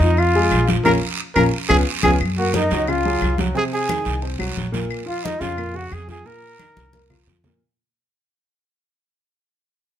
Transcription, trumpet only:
0.00 0.20 D#4 medium
0.19 0.69 F4 loud
0.84 0.93 A#4 medium
1.35 1.43 A#4 medium
1.69 1.77 G#4 loud
2.03 2.11 G#4 medium
2.37 2.53 F#4 medium
2.55 2.90 D#4 medium
2.89 3.39 F4 medium
3.57 3.64 G#4 loud
3.73 4.20 G#4 medium
5.08 5.26 F4 medium
5.24 5.41 D#4 medium
5.40 5.77 F4 medium
5.76 5.95 F#4 medium
5.93 6.10 G#4 loud
6.11 6.28 G#4 medium
6.26 7.27 A#4 loud

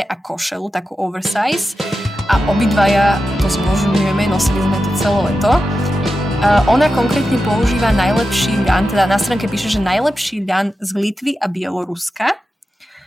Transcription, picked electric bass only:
2.33 2.55 D2 medium
2.58 2.81 D2 medium
2.86 3.31 C2 medium
3.39 3.62 D2 medium
3.67 3.89 D2 medium
3.92 4.15 D2 medium
4.18 4.46 F#1 medium
4.46 4.69 G1 loud
4.71 4.95 G1 medium
4.98 5.44 E1 loud
5.52 5.75 G1 medium
5.77 6.01 G1 medium
6.04 6.27 G1 medium
6.30 6.53 B1 medium
6.58 6.80 C2 loud
6.84 7.07 C2 medium
7.11 7.56 A1 medium
7.63 7.86 C2 medium
7.89 8.12 C2 medium
8.16 8.39 C2 medium
8.42 8.64 C2 medium
8.68 8.91 C2 loud
8.96 9.18 C2 medium
9.20 9.65 A1 medium
9.72 9.95 C2 medium
9.99 10.22 C2 medium
10.27 10.49 C2 medium
10.52 10.74 C2 medium

